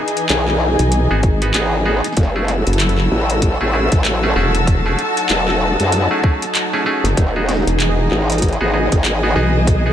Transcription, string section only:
Already playing: E3 D#5 G#5
2.17 F#4
2.25 E6
3.34 A5
7.17 E3
7.27 D#5
8.14 G#5

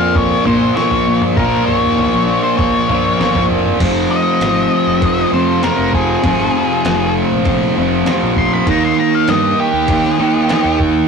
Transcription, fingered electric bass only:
Already playing: F2
0.46 A#2
1.07 A#2
1.37 A#2
1.83 D#2
2.14 A#1
3.20 G1
3.50 F1
3.80 F1
4.41 G#1
4.87 F1
5.32 F2
5.78 F1
6.24 G#1
6.85 F1
7.32 A#1
7.78 F1
8.22 A#1
8.67 D#2
9.28 G2
9.73 D#2
10.19 D#3
10.65 D#2

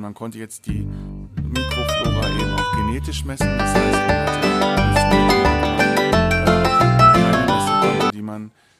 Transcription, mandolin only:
1.56 C5
1.71 D5
1.89 D#5
2.04 D5
2.22 C5
2.39 B4
2.58 B4
4.27 D#5
4.42 E5
4.62 F5
4.77 G5
4.96 A5
5.13 B5
5.30 C6
5.46 B5
5.65 D5
5.80 G5
5.97 B5
6.13 A5
6.31 G5
6.47 F5
6.65 E5
6.81 F5
6.99 E5
7.15 D5
7.33 C#5
7.49 B4
7.67 A4
7.83 F4
8.01 A4

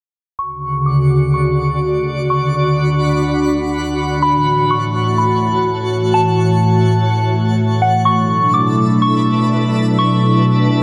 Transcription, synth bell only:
0.39 C#6
0.86 D6
1.34 C#6
2.30 C#6
4.22 B5
4.71 C#6
5.18 B5
6.14 A5
7.82 F#5
8.05 C#6
8.54 D6
9.02 C#6
9.99 C#6

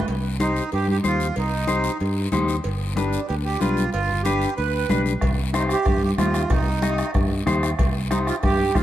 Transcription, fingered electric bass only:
0.09 C2
0.73 G2
1.05 D#2
1.37 C2
2.01 G2
2.33 D#2
2.65 G1
3.30 D2
3.61 B1
3.94 G1
4.58 D2
4.90 B1
5.22 C2
5.86 G2
6.18 D#2
6.51 C2
7.15 G2
7.47 D#2
7.79 C2
8.43 G2
8.75 D#2

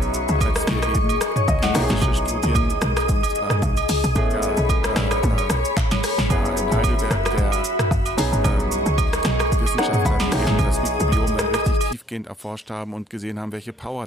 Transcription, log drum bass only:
Already playing: B1
0.29 C#2
0.68 B1
1.48 C#2
1.75 B1
1.90 G#1
2.02 B1
2.43 C#2
2.82 B1
3.62 B1
3.89 C#2
4.04 B1
4.16 A1
4.57 B1
4.96 A1
5.23 A2
5.50 B1
5.77 A1
5.91 G#1
6.18 A1
6.30 F#1
6.72 G#1
7.11 F#1
7.91 F#1
8.18 B1
8.32 G#1
8.45 B1
8.86 C#2
9.25 B1
10.05 C#2
10.32 B1
10.47 G#1
10.59 B1
11.00 C#2
11.39 B1

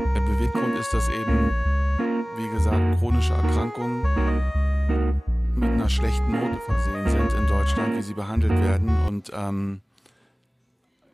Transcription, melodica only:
Already playing: A#4
0.57 C#5
2.03 A#4
3.10 F#4
3.57 G#4
3.80 A#4
4.04 C#5
4.27 D#5
5.98 G#4
6.43 A#4
6.69 C#5
6.94 D#5
7.19 C#5
8.87 F#4

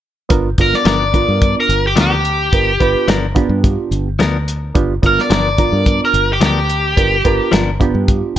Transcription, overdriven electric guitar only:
0.61 A#4
0.75 D5
1.60 A#4
1.87 G4
2.02 G4
5.06 A#4
5.21 D5
6.05 A#4
6.33 G4
6.46 G4

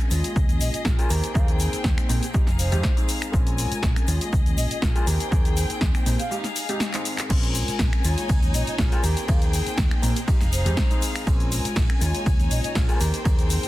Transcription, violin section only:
Already playing: A#4 G#5
0.11 G#4 D#5
1.10 C4 G#4 G5
2.34 D#4 G#4 F5
3.33 A#4 G#5
4.08 G#4 D#5
5.07 C4 G5
6.31 D#4 G#4 F5
7.30 A#4 G#5
8.04 D#4 C#5
9.04 C4 G#4 G5
10.27 D#4 G#4 F5
11.27 A#4 G#5
12.01 D#4 C#5
13.01 C4 C5 G5

